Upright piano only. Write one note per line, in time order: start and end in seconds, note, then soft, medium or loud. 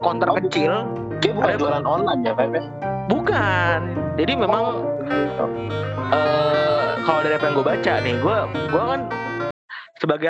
0.11 0.23 A#2 medium
0.11 0.23 A#3 medium
0.11 0.23 A#4 medium
0.26 0.49 D3 medium
0.26 0.49 D4 medium
0.26 0.49 D5 medium
0.54 0.77 G3 medium
0.54 0.77 G4 medium
0.54 0.78 G5 medium
0.82 1.05 A#2 medium
0.82 1.06 A#3 medium
0.82 1.06 A#4 medium
1.10 1.34 D#3 medium
1.10 1.34 D#4 medium
1.10 1.34 D#5 medium
1.39 1.62 C3 loud
1.39 1.63 C4 medium
1.39 1.63 C5 medium
1.68 1.91 D#3 medium
1.68 1.91 D#4 medium
1.68 1.91 D#5 medium
1.97 2.20 F3 medium
1.97 2.20 F4 medium
1.97 2.20 F5 medium
2.24 2.36 A#3 medium
2.24 2.37 A#4 medium
2.24 2.37 A#5 medium
2.38 2.50 A#2 medium
2.38 2.51 A#3 medium
2.38 2.51 A#4 medium
2.53 2.77 D3 medium
2.53 2.77 D4 medium
2.53 2.77 D5 medium
2.82 3.05 G3 medium
2.82 3.05 G4 medium
2.82 3.05 G5 medium
3.11 3.34 A#2 medium
3.11 3.34 A#3 medium
3.11 3.34 A#4 medium
3.39 3.62 D#3 medium
3.39 3.63 D#4 medium
3.39 3.63 D#5 medium
3.67 3.91 C3 medium
3.67 3.91 C4 medium
3.67 3.91 C5 medium
3.96 4.20 D#3 medium
3.96 4.20 D#4 medium
3.96 4.20 D#5 medium
4.25 4.48 F3 medium
4.25 4.48 F4 medium
4.25 4.49 F5 medium
4.53 4.65 A#3 medium
4.53 4.65 A#4 medium
4.53 4.65 A#5 medium
4.68 4.80 A#2 medium
4.68 4.80 A#3 medium
4.68 4.80 A#4 medium
4.82 5.06 D3 medium
4.82 5.06 D4 medium
4.82 5.06 D5 medium
5.10 5.34 G3 medium
5.10 5.34 G4 medium
5.10 5.34 G5 medium
5.39 5.63 A#2 medium
5.39 5.63 A#3 loud
5.39 5.63 A#4 loud
5.68 5.91 D#3 medium
5.68 5.92 D#4 medium
5.68 5.92 D#5 medium
5.97 6.20 C3 medium
5.97 6.20 C4 medium
5.97 6.21 C5 medium
6.25 6.48 D#3 medium
6.25 6.48 D#4 medium
6.25 6.49 D#5 medium
6.53 6.77 F3 medium
6.53 6.77 F4 medium
6.53 6.77 F5 medium
6.82 6.94 A#3 medium
6.82 6.94 A#4 medium
6.82 6.94 A#5 medium
6.96 7.08 A#2 medium
6.96 7.08 A#3 medium
6.96 7.09 A#4 medium
7.10 7.34 D3 medium
7.10 7.34 D4 medium
7.10 7.34 D5 medium
7.39 7.63 G3 medium
7.39 7.63 G4 medium
7.39 7.63 G5 medium
7.68 7.92 A#2 medium
7.68 7.92 A#3 medium
7.68 7.92 A#4 medium
7.97 8.20 D#3 medium
7.97 8.20 D#4 medium
7.97 8.20 D#5 medium
8.25 8.49 C3 medium
8.25 8.49 C4 medium
8.25 8.49 C5 medium
8.54 8.77 D#3 medium
8.54 8.77 D#4 medium
8.54 8.78 D#5 medium
8.83 9.06 F3 medium
8.83 9.06 F4 medium
8.83 9.06 F5 medium
9.11 9.23 A#3 medium
9.11 9.23 A#4 medium
9.11 9.23 A#5 medium
9.25 9.37 A#2 medium
9.25 9.37 A#3 medium
9.25 9.37 A#4 medium
9.39 9.51 D3 medium
9.39 9.51 D4 medium
9.39 9.51 D5 medium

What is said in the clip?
konter Oh, bu- kecil, Dia bukan Ada- jualan online ya, Feb? ya? bukan. Jadi memang Oh, eh kalau dari apa yang gue baca nih, gue gua kan sebagai